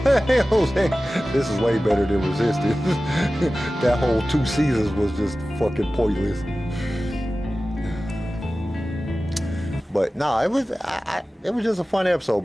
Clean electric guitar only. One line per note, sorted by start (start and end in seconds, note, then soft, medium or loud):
0.00 0.60 E4 medium
0.00 0.26 B4 medium
0.27 0.92 B4 medium
0.60 1.26 E4 medium
0.94 1.57 B4 medium
1.26 2.26 E4 medium
1.58 2.24 B4 medium
2.23 4.85 D3 medium
2.23 2.89 A4 medium
2.57 3.22 F4 medium
2.89 3.55 A4 medium
3.22 3.88 F4 medium
3.55 4.20 A4 medium
3.88 4.52 F4 medium
4.20 5.82 A4 medium
4.53 5.50 F4 medium
4.86 7.46 D3 medium
5.18 6.14 C4 medium
5.50 6.46 F4 medium
5.83 8.42 A4 medium
6.15 6.79 C4 medium
6.47 7.11 F4 soft
6.80 7.52 C4 soft
7.12 7.52 F4 soft
7.44 9.80 A2 medium
7.77 8.73 C#4 medium
8.09 9.07 E4 medium
8.42 9.80 A4 medium
8.74 9.40 C#4 medium
9.08 9.72 E4 medium
9.41 9.80 C#4 soft
9.73 9.80 E4 medium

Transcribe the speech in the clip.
you know what I'm saying? this is way better than Resistance. that whole two seasons was just fucking pointless. But no, it was I, I, it was just a fun episode.